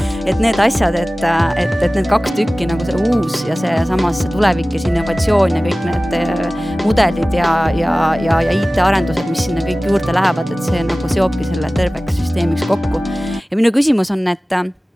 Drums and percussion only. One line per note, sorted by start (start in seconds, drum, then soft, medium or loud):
0.05 closed hi-hat soft
0.11 closed hi-hat medium
0.21 closed hi-hat medium
0.32 kick loud
0.32 open hi-hat medium
0.53 snare loud
0.53 closed hi-hat medium
0.64 closed hi-hat medium
0.75 kick medium
0.75 closed hi-hat medium
0.86 closed hi-hat medium
0.97 closed hi-hat medium
1.07 closed hi-hat medium
1.18 closed hi-hat medium
1.40 kick loud
1.40 closed hi-hat medium
1.50 closed hi-hat medium
1.61 closed hi-hat medium
1.72 kick medium
1.72 closed hi-hat medium
1.83 closed hi-hat medium
1.94 closed hi-hat medium
2.04 closed hi-hat medium
2.26 snare loud
2.26 closed hi-hat medium
2.37 closed hi-hat medium
2.48 kick medium
2.48 closed hi-hat medium
2.58 closed hi-hat medium
2.69 closed hi-hat medium
2.80 closed hi-hat medium
2.91 closed hi-hat medium
2.98 closed hi-hat medium
3.05 closed hi-hat medium
3.12 closed hi-hat medium
3.23 closed hi-hat medium
3.34 snare loud
3.34 closed hi-hat medium
3.45 closed hi-hat medium
3.56 closed hi-hat medium
3.67 closed hi-hat medium
3.77 kick medium
3.77 open hi-hat medium
3.99 snare loud
3.99 closed hi-hat medium
4.09 closed hi-hat medium
4.20 kick loud
4.20 closed hi-hat medium
4.31 closed hi-hat medium
4.42 closed hi-hat medium
4.53 closed hi-hat medium
4.64 closed hi-hat medium
4.71 closed hi-hat medium
4.78 closed hi-hat medium
4.85 kick loud
4.85 closed hi-hat medium
4.96 closed hi-hat medium
5.07 closed hi-hat medium
5.17 kick medium
5.17 closed hi-hat medium
5.29 closed hi-hat medium
5.39 closed hi-hat medium
5.50 closed hi-hat medium
5.71 snare loud
5.71 closed hi-hat medium
5.82 closed hi-hat medium
5.93 kick medium
5.93 closed hi-hat medium
6.04 closed hi-hat medium
6.15 closed hi-hat medium
6.25 closed hi-hat medium
6.36 closed hi-hat medium
6.43 closed hi-hat medium
6.51 closed hi-hat medium
6.79 snare loud
6.90 kick medium
7.23 kick medium
7.44 snare loud
7.66 kick medium
8.30 kick loud
8.30 closed hi-hat medium
8.41 closed hi-hat medium
8.52 closed hi-hat medium
8.63 kick medium
8.63 closed hi-hat medium
8.74 closed hi-hat medium
8.85 closed hi-hat medium
8.95 closed hi-hat medium
9.17 snare loud
9.17 closed hi-hat medium
9.27 closed hi-hat medium
9.38 kick medium
9.38 closed hi-hat medium
9.49 closed hi-hat medium
9.60 closed hi-hat medium
9.71 closed hi-hat medium
9.82 closed hi-hat medium
9.89 closed hi-hat medium
9.96 closed hi-hat medium
10.03 closed hi-hat medium
10.14 closed hi-hat medium
10.25 snare loud
10.25 closed hi-hat medium
10.36 closed hi-hat soft
10.47 closed hi-hat medium
10.57 closed hi-hat medium
10.68 kick medium
10.68 open hi-hat medium
10.89 snare loud
10.89 closed hi-hat medium
11.00 closed hi-hat medium
11.11 kick loud
11.11 closed hi-hat medium
11.22 closed hi-hat medium
11.33 closed hi-hat medium
11.43 closed hi-hat medium
11.54 closed hi-hat medium
11.61 closed hi-hat medium
11.69 closed hi-hat medium
11.76 kick loud
11.76 closed hi-hat medium
11.87 closed hi-hat medium
11.97 closed hi-hat medium
12.08 kick medium
12.08 closed hi-hat soft
12.19 closed hi-hat medium
12.30 closed hi-hat medium
12.41 closed hi-hat medium
12.62 snare loud
12.62 closed hi-hat medium
12.73 closed hi-hat medium
12.84 kick medium
12.84 closed hi-hat medium
12.94 closed hi-hat medium
13.05 closed hi-hat medium
13.16 closed hi-hat medium
13.27 closed hi-hat medium
13.34 closed hi-hat medium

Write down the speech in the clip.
et need asjad, et, et, et need kaks tükki nagu see uus ja see samas see tulevik ja see innovatsioon ja kõik need eh, mudelid ja, ja, ja, ja IT-arendused, mis sinna kõik juurde lähevad, et see nagu seobki selle terveks süsteemiks kokku. ja minu küsimus on, et